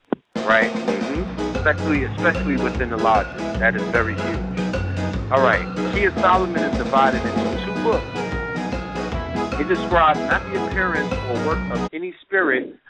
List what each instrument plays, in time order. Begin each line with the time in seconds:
0.36 snare
0.49 snare
0.62 snare
0.74 snare
0.88 snare
1.01 snare
1.15 upright bass B1, kick
1.37 hollow-body jazz guitar F#3 B3 D#4 G#4, tonewheel organ D#4 G#4 B4, closed hi-hat
1.55 upright bass F#1, tonewheel organ G#4 B4, kick, cross-stick
1.78 hollow-body jazz guitar F#3 B3 D#4 G#4, tonewheel organ D#4 G#4 B4, closed hi-hat
1.95 upright bass G#1, muted hollow-body jazz guitar stroke, kick
2.17 hollow-body jazz guitar F#3 B3 D#4 G#4, tonewheel organ D#4 G#4 B4, closed hi-hat
2.35 upright bass B1, kick, cross-stick
2.56 hollow-body jazz guitar F#3 B3 D#4, tonewheel organ D#4 G#4 B4, closed hi-hat
2.60 hollow-body jazz guitar G#4
2.67 cross-stick
2.75 upright bass E2, kick
2.97 hollow-body jazz guitar G#3 B3 E4 G#4, tonewheel organ E4 G#4 B4, closed hi-hat
3.15 upright bass C#2, tonewheel organ G#4 B4, kick, cross-stick
3.37 hollow-body jazz guitar G#3 B3 E4 G#4, tonewheel organ E4 G#4 B4, closed hi-hat
3.55 upright bass B1, muted hollow-body jazz guitar stroke, kick
3.77 hollow-body jazz guitar G#3 B3 E4 G#4, tonewheel organ E4 G#4 B4, closed hi-hat
3.94 upright bass F#1, kick, cross-stick
4.17 hollow-body jazz guitar G#3 B3 E4 G#4, tonewheel organ E4 G#4 B4, cross-stick, closed hi-hat
4.26 cross-stick
4.34 upright bass B1, kick
4.57 hollow-body jazz guitar F#3 B3 D#4 G#4, tonewheel organ D#4 G#4 B4, closed hi-hat
4.73 upright bass F#1, tonewheel organ G#4 B4, kick, cross-stick
4.97 hollow-body jazz guitar F#3 B3 D#4 G#4, tonewheel organ D#4 G#4 B4, closed hi-hat
5.13 upright bass G#1, muted hollow-body jazz guitar stroke, kick
5.37 hollow-body jazz guitar F#3 B3 D#4 G#4, tonewheel organ D#4 G#4 B4, closed hi-hat
5.53 upright bass B1, kick, cross-stick
5.76 hollow-body jazz guitar F#3 B3 D#4 G#4, tonewheel organ D#4 G#4 B4, closed hi-hat
5.85 cross-stick
5.93 upright bass E2, kick, snare
6.16 hollow-body jazz guitar G#3 B3 E4 G#4, tonewheel organ E4 G#4 B4, snare
6.33 upright bass B1, tonewheel organ G#4 B4, kick, snare
6.55 hollow-body jazz guitar G#3 B3 E4 G#4, tonewheel organ E4 G#4 B4, snare
6.73 upright bass C#2, kick, snare
6.84 snare
6.96 hollow-body jazz guitar G#3 B3 E4 G#4, tonewheel organ E4 G#4 B4, snare
7.05 snare
7.13 upright bass F#1, horn section G#4, kick, snare
7.24 snare
7.35 hollow-body jazz guitar G#3 B3 E4 G#4, tonewheel organ E4 G#4 B4, snare
7.44 snare
7.53 upright bass B1, horn section B4, kick
7.75 upright bass A#1, hollow-body jazz guitar F#3 B3 D#4 G#4, tonewheel organ B3 D#4 G#4, closed hi-hat
7.92 upright bass G#1, horn section B4, kick, cross-stick
8.14 hollow-body jazz guitar F#3 B3 D#4 G#4, tonewheel organ B3 D#4 G#4, horn section A#4, closed hi-hat
8.31 upright bass A#1, tonewheel organ D#4 G#4, muted hollow-body jazz guitar stroke, kick
8.54 hollow-body jazz guitar F#3 B3 D#4 G#4, tonewheel organ B3 D#4 G#4, horn section G#4, closed hi-hat
8.72 upright bass B1, kick, cross-stick
8.95 hollow-body jazz guitar F#3 B3 D#4 G#4, tonewheel organ B3 D#4 G#4, horn section F#4, cross-stick, closed hi-hat
9.12 upright bass E2, horn section E4, kick
9.34 upright bass C#2, hollow-body jazz guitar G#3 B3 E4 G#4, tonewheel organ B3 E4 G#4, horn section G#4, closed hi-hat
9.52 upright bass B1, horn section F#4, kick, cross-stick
9.74 hollow-body jazz guitar G#3 B3 E4 G#4, tonewheel organ B3 E4 G#4, closed hi-hat
9.84 horn section F#4
9.91 upright bass C#2, tonewheel organ E4 G#4, horn section E4, kick
10.14 hollow-body jazz guitar G#3 B3 E4 G#4, tonewheel organ B3 E4 G#4, closed hi-hat
10.31 upright bass F#1, tonewheel organ E4 G#4, horn section G#4, kick, cross-stick
10.54 hollow-body jazz guitar G#3 B3 E4 G#4, tonewheel organ B3 E4 G#4, closed hi-hat
10.71 upright bass B1, horn section B4, kick
10.94 upright bass A#1, hollow-body jazz guitar F#3 B3 D#4 G#4, tonewheel organ B3 D#4 G#4, closed hi-hat
11.11 upright bass G#1, horn section B4, kick, cross-stick
11.34 hollow-body jazz guitar F#3 B3 D#4 G#4, tonewheel organ B3 D#4 G#4, horn section A#4, closed hi-hat
11.51 upright bass B1, tonewheel organ D#4 G#4, kick
11.74 hollow-body jazz guitar F#3 B3 D#4 G#4, tonewheel organ B3 D#4 G#4, horn section G#4, closed hi-hat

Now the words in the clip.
All right, Mm-hmm. especially especially within the lodges. That is very huge. All right, the Key of Solomon is divided into two books. It describes not the appearance or work of any spirit,